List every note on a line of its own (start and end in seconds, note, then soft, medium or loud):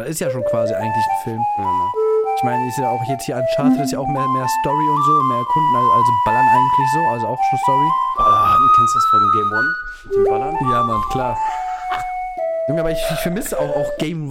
0.25 0.31 C5 medium
0.40 0.68 D5 medium
0.67 0.82 E5 medium
0.81 1.08 A5 medium
1.09 1.15 G5 soft
1.38 1.66 G#5 medium
1.65 1.94 B5 medium
1.95 2.24 A4 medium
2.25 2.50 G5 medium
2.51 2.79 A5 medium
2.81 3.07 G5 medium
3.08 3.14 F5 medium
3.36 3.62 E5 medium
3.62 3.75 C4 medium
3.77 3.83 F5 medium
4.03 4.19 G5 medium
4.17 4.42 C6 medium
4.43 4.72 A5 medium
4.70 4.98 B5 medium
4.97 5.22 D6 medium
5.20 5.47 C6 medium
5.48 5.76 B5 medium
5.75 6.03 C6 medium
6.01 6.28 B5 medium
6.27 6.57 A5 medium
6.55 6.82 B5 medium
6.81 7.18 A5 medium
7.38 7.65 G5 medium
7.63 7.91 B5 medium
7.90 8.16 C6 medium
8.17 8.46 D6 medium
8.44 8.98 D#6 medium
8.97 9.26 E6 medium
9.25 9.52 D#6 medium
9.53 9.80 F#6 medium
10.11 10.28 G4 medium
10.26 10.56 G5 medium
10.55 10.64 A5 medium
10.65 10.94 D6 medium
10.93 11.07 C6 medium
11.09 11.23 G5 soft
11.21 11.51 A5 medium
11.50 11.78 F#5 medium
11.78 12.40 F#5 medium
12.39 13.27 E5 soft
13.54 13.68 C5 medium
13.70 13.97 D5 medium
13.99 14.03 E5 medium